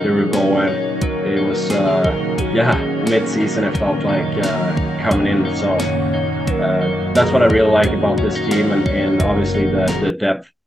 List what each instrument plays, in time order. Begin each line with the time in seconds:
Already playing: string machine D#3 A#3 C#4 F#4, clean electric guitar F#3 C#4 A#4
0.00 clean electric guitar D#4, soft synth lead G#4
0.33 clean electric guitar C#4, soft synth lead C#5, snare, closed hi-hat
0.68 clean electric guitar D#4
1.01 clean electric guitar F#3, soft synth lead A#4, kick, closed hi-hat
1.37 clean electric guitar D#4
1.70 clean electric guitar G#4, soft synth lead G#4, snare, closed hi-hat
1.88 clean electric guitar A#4
2.04 clean electric guitar D#4, soft synth lead A#4, kick
2.38 clean electric guitar C#4, soft synth lead F#4, kick, closed hi-hat
2.73 clean electric guitar D#4, soft synth lead G#4, kick
3.06 clean electric guitar C#4, soft synth lead A#4, snare, closed hi-hat
3.41 clean electric guitar D#4
3.74 string machine F#2 F#4, clean electric guitar F#3, kick, closed hi-hat
4.09 clean electric guitar D#4
4.43 clean electric guitar A#4, snare, closed hi-hat
4.77 clean electric guitar D#4, kick
5.11 clean electric guitar C#4, kick, closed hi-hat
5.45 clean electric guitar D#4
5.79 clean electric guitar C#4, soft synth lead C#5, snare, closed hi-hat
6.14 clean electric guitar D#4
6.47 clean electric guitar F#3, string machine D#4, soft synth lead A#4, kick, closed hi-hat
6.82 clean electric guitar D#4
7.15 soft synth lead G#4, clean electric guitar A#4, snare, closed hi-hat
7.50 clean electric guitar D#4, kick
7.83 clean electric guitar C#4, soft synth lead F#4, kick, closed hi-hat
8.18 clean electric guitar C#4, kick
8.35 clean electric guitar D#4
8.51 clean electric guitar C#4, soft synth lead C#5, snare, closed hi-hat
8.86 clean electric guitar D#4, kick
9.20 fingered electric bass F#1, string machine D#3 C#4, clean electric guitar F#3, soft synth lead A#4, kick, closed hi-hat
9.54 clean electric guitar D#4
9.88 soft synth lead G#4, clean electric guitar A#4, snare, closed hi-hat